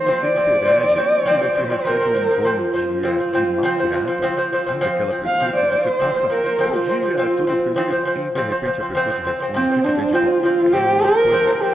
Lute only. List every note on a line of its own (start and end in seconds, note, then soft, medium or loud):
0.06 0.31 F3 medium
0.06 0.32 C4 medium
0.36 0.60 F3 medium
0.36 0.61 C4 medium
0.65 0.78 F3 medium
0.65 0.79 C4 medium
0.81 0.93 F3 medium
0.81 0.94 C4 medium
0.96 1.20 F3 medium
0.96 1.21 C4 medium
1.26 1.38 F3 medium
1.26 1.39 C4 loud
1.40 1.53 F3 medium
1.40 1.53 C4 medium
1.55 1.67 F3 medium
1.55 1.68 C4 medium
1.70 1.82 F3 medium
1.70 1.83 C4 medium
1.85 1.97 F3 medium
1.85 1.98 C4 medium
2.00 2.12 F3 medium
2.00 2.13 C4 medium
2.14 2.27 F3 medium
2.14 2.28 C4 medium
2.29 2.41 F3 medium
2.29 2.42 C4 medium
2.45 2.68 F3 medium
2.45 2.69 C4 medium
2.74 2.98 F3 medium
2.74 2.99 C4 medium
3.03 3.15 F3 medium
3.03 3.16 C4 medium
3.19 3.30 F3 medium
3.19 3.31 C4 medium
3.33 3.57 F3 medium
3.33 3.58 C4 medium
3.63 3.75 F3 loud
3.63 3.76 C4 loud
3.78 3.90 F3 medium
3.78 3.91 C4 medium
3.92 4.04 F3 medium
3.92 4.05 C4 medium
4.08 4.19 F3 medium
4.08 4.20 C4 medium
4.22 4.34 F3 loud
4.22 4.35 C4 loud
4.37 4.49 F3 medium
4.37 4.50 C4 medium
4.53 4.64 F3 medium
4.53 4.65 C4 medium
4.66 4.78 F3 medium
4.66 4.79 C4 medium
4.81 5.05 F3 loud
4.81 5.06 C4 loud
5.11 5.34 F3 medium
5.11 5.35 C4 medium
5.40 5.52 F3 medium
5.40 5.53 C4 medium
5.55 5.67 F3 medium
5.55 5.68 C4 medium
5.70 5.94 F3 medium
5.70 5.95 C4 medium
5.99 6.11 F3 medium
5.99 6.12 C4 medium
6.14 6.26 F3 medium
6.14 6.27 C4 medium
6.29 6.41 F3 medium
6.29 6.42 C4 medium
6.44 6.56 F3 medium
6.44 6.57 C4 medium
6.58 6.71 F3 medium
6.58 6.72 C4 medium
6.73 6.85 F3 medium
6.73 6.87 C4 medium
6.89 7.01 F3 medium
6.89 7.02 C4 medium
7.03 7.15 F3 medium
7.03 7.16 C4 medium
7.18 7.42 F3 medium
7.18 7.42 C4 medium
7.47 7.71 F3 medium
7.47 7.72 C4 medium
7.76 7.88 F3 loud
7.76 7.89 C4 loud
7.90 8.03 F3 medium
7.90 8.04 C4 medium
8.05 8.30 F3 medium
8.05 8.31 C4 medium
8.35 8.48 F3 medium
8.35 8.49 C4 loud
8.50 8.63 F3 medium
8.50 8.63 C4 medium
8.65 8.78 F3 medium
8.65 8.79 C4 medium
8.80 8.93 F3 medium
8.80 8.94 C4 medium
8.95 9.07 F3 medium
8.95 9.08 C4 loud
9.10 9.22 F3 medium
9.10 9.23 C4 medium
9.24 9.37 F3 medium
9.24 9.38 C4 medium
9.40 9.52 F3 medium
9.40 9.53 C4 medium
9.54 9.66 F3 medium
9.54 9.67 C4 loud
9.70 9.81 F3 medium
9.70 9.82 C4 medium
9.84 10.08 F3 medium
9.84 10.09 C4 medium
10.13 10.37 F3 medium
10.13 10.38 C4 loud
10.43 10.67 F3 medium
10.43 10.68 C4 medium
10.72 10.96 F3 medium
10.72 10.97 C4 medium
11.02 11.26 F3 medium
11.02 11.27 C4 medium
11.32 11.44 F3 medium
11.32 11.45 C4 loud
11.46 11.58 F3 medium
11.46 11.59 C4 medium
11.62 11.74 F3 medium
11.62 11.74 C4 medium